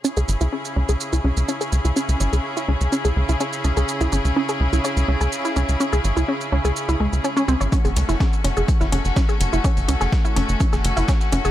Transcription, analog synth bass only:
X:1
M:4/4
L:1/16
Q:1/4=125
K:C#m
V:1 name="Analog synth bass" clef=bass
z C,, G,,, C,, z2 C,, C,, z C,, C,, C,, z2 C,, C,, | z C,, G,,, C,, z2 C,, C,, z C,, C,, C,, z2 C,, C,, | z C,, G,,, C,, z2 C,, C,, z C,, C,, C,, z2 C,, C,, | z C,, G,,, C,, z2 C,, C,, z C,, C,, C,, z2 C,, G,,, |
z F,,, C,, F,,, z2 F,,, F,,, z F,,, F,,, F,,, z2 F,,, F,,, | z F,,, C,, F,,, z2 F,,, F,,, z F,,, F,,, F,,, z2 F,,, F,,, |]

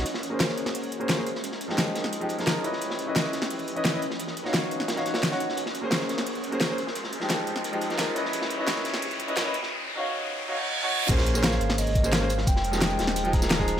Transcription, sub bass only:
X:1
M:4/4
L:1/16
Q:1/4=174
K:Bbm
V:1 name="Sub bass" clef=bass
B,,,6 A,,,8- A,,,2 | F,,,6 E,,,8- E,,,2 | D,,6 _C,,8- C,,2 | E,,6 D,,8 E,,, D,, |
B,,,6 A,,,8- A,,,2 | z16 | z16 | z16 |
B,,,6 A,,,8- A,,,2 | F,,,6 E,,,8- E,,,2 |]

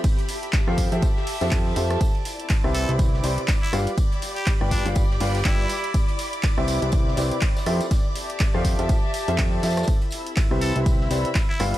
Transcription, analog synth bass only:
X:1
M:4/4
L:1/16
Q:"Swing 16ths" 1/4=122
K:C
V:1 name="Analog synth bass" clef=bass
z4 z F,,2 F,, z3 F,,3 F,,2 | z4 z C,,2 C,,3 C,, z3 G,,, z | z4 z G,,,2 G,,,3 G,,,2 G,,,2 z2 | z4 z C,,2 C,,3 C,, z3 F,, z |
z4 z F,,2 F,, z3 F,,3 F,,2 | z4 z C,,2 C,,3 C,, z3 G,,, z |]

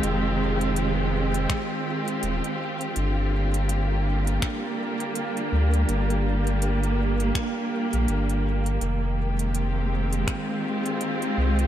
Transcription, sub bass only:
X:1
M:4/4
L:1/16
Q:"Swing 16ths" 1/4=82
K:Fdor
V:1 name="Sub bass" clef=bass
F,,,8 z4 E,,, z3 | G,,,8 z6 D,,2 | G,,,8 z3 B,,, G,,,4 | F,,,8 z6 C,,2 |]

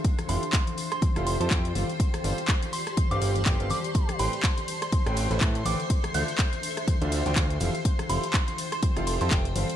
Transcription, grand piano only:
X:1
M:4/4
L:1/16
Q:"Swing 16ths" 1/4=123
K:Flyd
V:1 name="Grand piano"
z2 [F,EGAf] z6 [F,EGAf]2 [F,EGAa] [EGAg] z [G,CGAf] z | z2 [G,CGAf] z6 [G,CGAf] [G,CGAf] z [G,CGAg] [G,CGAf] z2 | z2 [A,,CABg] z6 [A,,CABg]2 [A,,CABb] [A,,CABa] z [D,CABg] z | z2 [D,DFce] z6 [D,DFce]2 [D,DFcg] [DFcf] z [F,EGAf] z |
z2 [F,EGAf] z6 [F,EGAf]2 [F,EGAa] [EGAg] z [G,CGAf] z |]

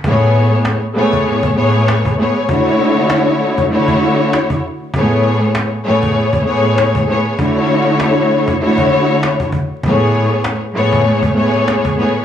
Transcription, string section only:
X:1
M:4/4
L:1/8
Q:"Swing 16ths" 1/4=98
K:A
V:1 name="String section"
[A,,A,B,Gc]2 z [A,,A,B,Gc]2 [A,,A,B,Gc]2 [A,,A,B,Gc] | [D,A,EFc]4 [D,A,EFc]3 z | [A,,A,B,Gc]2 z [A,,A,B,Gc]2 [A,,A,B,Gc]2 [A,,A,B,Gc] | [D,A,EFc]4 [D,A,EFc]3 z |
[A,,A,B,Gc]2 z [A,,A,B,Gc]2 [A,,A,B,Gc]2 [A,,A,B,Gc] |]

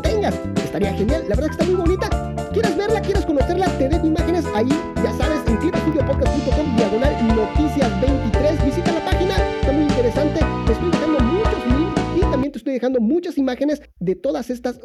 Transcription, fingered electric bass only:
X:1
M:4/4
L:1/16
Q:1/4=116
K:Ddor
V:1 name="Fingered electric bass" clef=bass
E,,3 G,, z2 E,,2 z2 E,,2 D,,2 ^C,,2 | D,,3 F,, z2 D,,2 z2 D,,2 C,,2 ^D,,2 | E,,3 ^G,, z2 E,,2 z2 E,,2 D,,2 ^C,,2 | D,,3 F,, z2 D,,2 z2 D,,2 C,,2 ^F,,,2 |
G,,,3 B,,, z2 A,,,2 z2 A,,,2 G,,,2 _B,,,2 | B,,,3 ^D,, z2 B,,,2 z2 B,,,2 A,,,2 B,,,2 |]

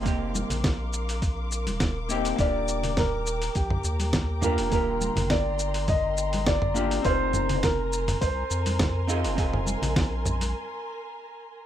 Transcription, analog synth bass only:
X:1
M:4/4
L:1/16
Q:"Swing 16ths" 1/4=103
K:Eb
V:1 name="Analog synth bass" clef=bass
F,,,3 B,,,8 E,,,4- E,,, | E,,,8 B,,, z E,,4- E,, E,,,- | E,,,3 G,,,12- G,,, | F,,,8 C,, z F,,4- F,, F,,,- |
F,,,3 B,,,4- B,,, z8 |]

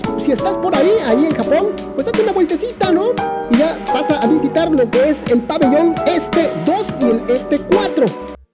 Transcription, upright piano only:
X:1
M:4/4
L:1/16
Q:"Swing 16ths" 1/4=86
K:E
V:1 name="Upright piano"
[CA]2 [Ec]2 [Fd]2 [F=d]8 z2 | [=G_e]2 [^A=g]4 [B_a]8 z2 | [Af]2 [Ge]2 [Fd]4 [F=d]4 [=DB]3 z |]
V:2 name="Upright piano"
[A,EG]6 z2 [F,=G,=D]8 | [=G,_A,_E]2 z6 [B,F^A]8 | [F,A,E]8 [F,=G,=D]8 |]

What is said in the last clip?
si estás por ahí, ahí en Japón, pues date una vueltecita, ¿no? Y ya pasa a visitar lo que es el pabellón Este 2 y el Este 4.